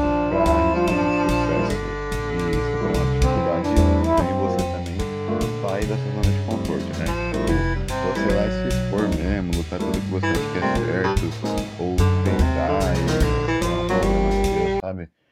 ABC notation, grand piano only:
X:1
M:4/4
L:1/8
Q:"Swing" 1/4=146
K:F
V:1 name="Grand piano"
z3 [F,G,CD] z3 [G,B,DE] | z4 z [G,B,DE] z2 | z2 [G,A,CE] z2 [_G,B,CF] z2 | z [A,B,DF] z4 z [F,,G,A,CE]- |
[F,,G,A,CE]2 z [F,G,A,CE] z3 [G,A,=B,CE] | z3 [_G,A,CD_E] z3 [=G,A,B,D=E] | z3 [G,A,B,DF] z3 [_A,B,C_E_A] | z3 [_A,B,C_E_G] z4 |
z3 [G,B,CDF]3 z2 |]